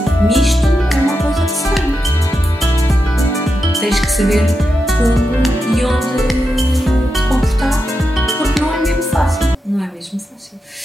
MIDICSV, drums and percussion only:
0, 0, Header, 1, 2, 480
1, 0, Start_track
1, 0, Key_signature, 1, "minor"
1, 0, Tempo, 566038
1, 61, Time_signature, 4, 2, 24, 8
1, 8096, End_track
2, 0, Start_track
2, 0, Title_t, "Drums"
2, 57, Note_on_c, 9, 36, 106
2, 57, Note_on_c, 9, 82, 31
2, 141, Note_off_c, 9, 36, 0
2, 142, Note_off_c, 9, 82, 0
2, 296, Note_on_c, 9, 82, 83
2, 380, Note_off_c, 9, 82, 0
2, 435, Note_on_c, 9, 82, 47
2, 520, Note_off_c, 9, 82, 0
2, 537, Note_on_c, 9, 36, 103
2, 538, Note_on_c, 9, 82, 34
2, 622, Note_off_c, 9, 36, 0
2, 623, Note_off_c, 9, 82, 0
2, 776, Note_on_c, 9, 26, 82
2, 776, Note_on_c, 9, 82, 79
2, 860, Note_off_c, 9, 26, 0
2, 861, Note_off_c, 9, 82, 0
2, 916, Note_on_c, 9, 82, 44
2, 1001, Note_off_c, 9, 82, 0
2, 1016, Note_on_c, 9, 82, 34
2, 1017, Note_on_c, 9, 36, 94
2, 1101, Note_off_c, 9, 82, 0
2, 1102, Note_off_c, 9, 36, 0
2, 1257, Note_on_c, 9, 82, 73
2, 1341, Note_off_c, 9, 82, 0
2, 1399, Note_on_c, 9, 82, 44
2, 1484, Note_off_c, 9, 82, 0
2, 1497, Note_on_c, 9, 36, 109
2, 1498, Note_on_c, 9, 26, 85
2, 1499, Note_on_c, 9, 82, 31
2, 1582, Note_off_c, 9, 36, 0
2, 1583, Note_off_c, 9, 26, 0
2, 1584, Note_off_c, 9, 82, 0
2, 1738, Note_on_c, 9, 75, 78
2, 1739, Note_on_c, 9, 82, 76
2, 1823, Note_off_c, 9, 75, 0
2, 1824, Note_off_c, 9, 82, 0
2, 1880, Note_on_c, 9, 82, 45
2, 1964, Note_off_c, 9, 82, 0
2, 1978, Note_on_c, 9, 36, 114
2, 1981, Note_on_c, 9, 82, 32
2, 2063, Note_off_c, 9, 36, 0
2, 2065, Note_off_c, 9, 82, 0
2, 2217, Note_on_c, 9, 75, 65
2, 2217, Note_on_c, 9, 82, 89
2, 2302, Note_off_c, 9, 75, 0
2, 2302, Note_off_c, 9, 82, 0
2, 2357, Note_on_c, 9, 82, 46
2, 2442, Note_off_c, 9, 82, 0
2, 2458, Note_on_c, 9, 36, 111
2, 2459, Note_on_c, 9, 82, 36
2, 2543, Note_off_c, 9, 36, 0
2, 2543, Note_off_c, 9, 82, 0
2, 2699, Note_on_c, 9, 82, 82
2, 2784, Note_off_c, 9, 82, 0
2, 2839, Note_on_c, 9, 82, 45
2, 2924, Note_off_c, 9, 82, 0
2, 2939, Note_on_c, 9, 36, 96
2, 2941, Note_on_c, 9, 82, 35
2, 3024, Note_off_c, 9, 36, 0
2, 3025, Note_off_c, 9, 82, 0
2, 3079, Note_on_c, 9, 75, 66
2, 3164, Note_off_c, 9, 75, 0
2, 3179, Note_on_c, 9, 75, 78
2, 3179, Note_on_c, 9, 82, 77
2, 3263, Note_off_c, 9, 75, 0
2, 3264, Note_off_c, 9, 82, 0
2, 3321, Note_on_c, 9, 82, 45
2, 3405, Note_off_c, 9, 82, 0
2, 3419, Note_on_c, 9, 36, 114
2, 3421, Note_on_c, 9, 26, 80
2, 3422, Note_on_c, 9, 82, 36
2, 3504, Note_off_c, 9, 36, 0
2, 3506, Note_off_c, 9, 26, 0
2, 3507, Note_off_c, 9, 82, 0
2, 3659, Note_on_c, 9, 82, 78
2, 3743, Note_off_c, 9, 82, 0
2, 3800, Note_on_c, 9, 82, 45
2, 3885, Note_off_c, 9, 82, 0
2, 3899, Note_on_c, 9, 36, 112
2, 3902, Note_on_c, 9, 82, 34
2, 3984, Note_off_c, 9, 36, 0
2, 3987, Note_off_c, 9, 82, 0
2, 4140, Note_on_c, 9, 82, 87
2, 4224, Note_off_c, 9, 82, 0
2, 4281, Note_on_c, 9, 82, 51
2, 4366, Note_off_c, 9, 82, 0
2, 4379, Note_on_c, 9, 36, 106
2, 4382, Note_on_c, 9, 82, 39
2, 4464, Note_off_c, 9, 36, 0
2, 4467, Note_off_c, 9, 82, 0
2, 4622, Note_on_c, 9, 26, 76
2, 4623, Note_on_c, 9, 82, 83
2, 4707, Note_off_c, 9, 26, 0
2, 4707, Note_off_c, 9, 82, 0
2, 4761, Note_on_c, 9, 82, 47
2, 4846, Note_off_c, 9, 82, 0
2, 4859, Note_on_c, 9, 36, 107
2, 4861, Note_on_c, 9, 82, 37
2, 4944, Note_off_c, 9, 36, 0
2, 4946, Note_off_c, 9, 82, 0
2, 5102, Note_on_c, 9, 82, 81
2, 5187, Note_off_c, 9, 82, 0
2, 5242, Note_on_c, 9, 82, 43
2, 5327, Note_off_c, 9, 82, 0
2, 5340, Note_on_c, 9, 36, 112
2, 5343, Note_on_c, 9, 26, 72
2, 5343, Note_on_c, 9, 82, 35
2, 5425, Note_off_c, 9, 36, 0
2, 5428, Note_off_c, 9, 26, 0
2, 5428, Note_off_c, 9, 82, 0
2, 5582, Note_on_c, 9, 75, 73
2, 5583, Note_on_c, 9, 82, 85
2, 5667, Note_off_c, 9, 75, 0
2, 5667, Note_off_c, 9, 82, 0
2, 5723, Note_on_c, 9, 82, 45
2, 5808, Note_off_c, 9, 82, 0
2, 5820, Note_on_c, 9, 36, 110
2, 5825, Note_on_c, 9, 82, 32
2, 5905, Note_off_c, 9, 36, 0
2, 5910, Note_off_c, 9, 82, 0
2, 6065, Note_on_c, 9, 75, 60
2, 6066, Note_on_c, 9, 82, 83
2, 6150, Note_off_c, 9, 75, 0
2, 6150, Note_off_c, 9, 82, 0
2, 6203, Note_on_c, 9, 82, 48
2, 6288, Note_off_c, 9, 82, 0
2, 6301, Note_on_c, 9, 36, 109
2, 6305, Note_on_c, 9, 82, 36
2, 6385, Note_off_c, 9, 36, 0
2, 6390, Note_off_c, 9, 82, 0
2, 6545, Note_on_c, 9, 82, 84
2, 6630, Note_off_c, 9, 82, 0
2, 6685, Note_on_c, 9, 82, 42
2, 6770, Note_off_c, 9, 82, 0
2, 6781, Note_on_c, 9, 36, 106
2, 6786, Note_on_c, 9, 82, 37
2, 6866, Note_off_c, 9, 36, 0
2, 6871, Note_off_c, 9, 82, 0
2, 6926, Note_on_c, 9, 75, 61
2, 7011, Note_off_c, 9, 75, 0
2, 7026, Note_on_c, 9, 75, 78
2, 7027, Note_on_c, 9, 82, 76
2, 7111, Note_off_c, 9, 75, 0
2, 7112, Note_off_c, 9, 82, 0
2, 7166, Note_on_c, 9, 82, 46
2, 7251, Note_off_c, 9, 82, 0
2, 7261, Note_on_c, 9, 36, 113
2, 7267, Note_on_c, 9, 26, 77
2, 7267, Note_on_c, 9, 82, 34
2, 7346, Note_off_c, 9, 36, 0
2, 7352, Note_off_c, 9, 26, 0
2, 7352, Note_off_c, 9, 82, 0
2, 7506, Note_on_c, 9, 82, 78
2, 7591, Note_off_c, 9, 82, 0
2, 7647, Note_on_c, 9, 82, 44
2, 7732, Note_off_c, 9, 82, 0
2, 7740, Note_on_c, 9, 36, 104
2, 7747, Note_on_c, 9, 82, 33
2, 7825, Note_off_c, 9, 36, 0
2, 7832, Note_off_c, 9, 82, 0
2, 7986, Note_on_c, 9, 82, 79
2, 8071, Note_off_c, 9, 82, 0
2, 8096, End_track
0, 0, End_of_file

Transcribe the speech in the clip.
misto, é uma coisa que se ganha tens que saber como e onde te comportar, porque não é mesmo fácil, não é mesmo fácil.